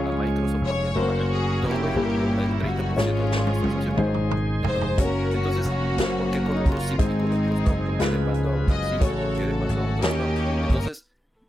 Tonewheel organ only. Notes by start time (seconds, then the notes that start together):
Already playing: F3 G#3 C#4 G#4
0.95 C#3 A#3 C#4 A#4
1.96 E3 A#3 C#4 F#4
2.03 G3
2.97 E3 G#3 C#4 G#4
3.04 F3
3.99 D#3 G#3 G#4 C5
4.99 F#3 A#3 C#4 A#4
6.99 D#3 G#3 C4 G#4
8.00 C#3 F3 F#4 B4
8.06 G#4
9.00 F#3 A3 C#4 A4
10.01 D#3 A#3 C#4 G4